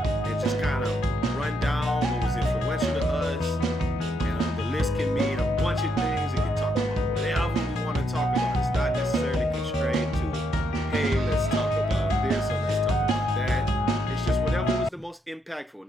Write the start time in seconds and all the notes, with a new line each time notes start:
Already playing: F#3 B3 D#4 G#4
0.02 G#1 G#2 D#5, kick, closed hi-hat
0.24 G#1 D#4, closed hi-hat
0.42 G#1 B3 B4, snare, closed hi-hat
0.63 G#1 D#4, kick, closed hi-hat
0.82 G#1 F#3, closed hi-hat
1.03 G#1 G#4, kick, closed hi-hat
1.23 B1 D#4, snare, closed hi-hat
1.42 A#1 G#4, closed hi-hat
1.62 B1 B2, kick, closed hi-hat
1.82 B1 D#4, closed hi-hat
1.86 F#5
2.01 B1 B3 G#5, snare, closed hi-hat
2.21 B1 D#4 F#5, kick, closed hi-hat
2.41 B1 F#3 D#5, kick, closed hi-hat
2.61 B1 G#4 D#5, closed hi-hat
2.80 D#2 D#4 C#5, snare, closed hi-hat
3.01 E2 E3 D#5, kick, closed hi-hat
3.21 E3 B4, closed hi-hat
3.40 E2 D#4, closed hi-hat
3.60 E2 B3, snare, closed hi-hat
3.80 E2 D#4, kick, closed hi-hat
3.99 E2 G#3, closed hi-hat
4.20 E2 G#4, kick, snare, closed hi-hat
4.39 E2 D#4, snare, closed hi-hat
4.59 F#1 G#4, open hi-hat
4.79 G#1 G#2 B4, kick, closed hi-hat
4.99 G#1 D#4, closed hi-hat
5.17 G#1 B3 C#5, snare, closed hi-hat
5.38 G#1 D#4 D#5, kick, closed hi-hat
5.58 G#1 F#3, kick, closed hi-hat
5.77 G#1 G#4 G#5, closed hi-hat
5.96 B1 D#4 F#5, snare, closed hi-hat
6.15 F#1 G#4 F#5, closed hi-hat
6.36 G#1 G#2 D#5, kick, closed hi-hat
6.43 E5
6.49 D#5
6.55 G#1 D#4, closed hi-hat
6.75 G#1 B3 B4, snare, closed hi-hat
6.96 G#1 D#4, kick, closed hi-hat
7.16 G#1 F#3, closed hi-hat
7.36 G#1 G#4, kick, closed hi-hat
7.54 B1 D#4, snare, closed hi-hat
7.74 A#1 G#4, closed hi-hat
7.95 B1 B2, kick, closed hi-hat
8.15 B1 D#4 F#5, closed hi-hat
8.34 B1 B3 G#5, snare, closed hi-hat
8.55 B1 D#4 F#5, kick, closed hi-hat
8.74 B1 F#3 D#5, kick, closed hi-hat
8.94 B1 G#4 C#5, snare, closed hi-hat
9.14 D#2 D#4 B4, snare, closed hi-hat
9.33 D#2 D#3 D#5, kick, closed hi-hat
9.53 D#3 C#5, closed hi-hat
9.74 D#2 G4, closed hi-hat
9.93 D#2 C#4, snare, closed hi-hat
10.13 D#2 G4, kick, closed hi-hat
10.33 D#2 A#3, closed hi-hat
10.53 D#2 A#4, kick, snare, closed hi-hat
10.73 D#2 G4, snare
10.93 G1 A#4, snare
11.03 snare
11.12 G#1 G#2 D#5, kick, crash
11.32 G#1 D#4, kick, closed hi-hat
11.45 E5
11.51 G#1 G#4 D#5, snare, closed hi-hat
11.71 G#1 D#4, closed hi-hat
11.84 E5
11.91 G#1 F#3, kick, closed hi-hat
12.10 G#2 G#4 F#5, kick, snare, closed hi-hat
12.30 G#1 D#4 D#5, snare, closed hi-hat
12.49 F#1 G#4, open hi-hat
12.62 D#5
12.68 G#1 G#2, closed hi-hat
12.89 G#1 D#4 F#5, kick, closed hi-hat
13.08 G#1 G#4 G#5, snare, closed hi-hat
13.28 G#1 D#4, closed hi-hat
13.47 G#1 F#3, kick, closed hi-hat
13.67 G#2 G#4, kick, closed hi-hat
13.86 G#1 D#4, snare, closed hi-hat
14.07 A#1 G#4, open hi-hat
14.26 B1 B2 D#5, kick, closed hi-hat
14.47 B1 D#4, kick, closed hi-hat
14.60 E5
14.66 B1 G#4, snare, closed hi-hat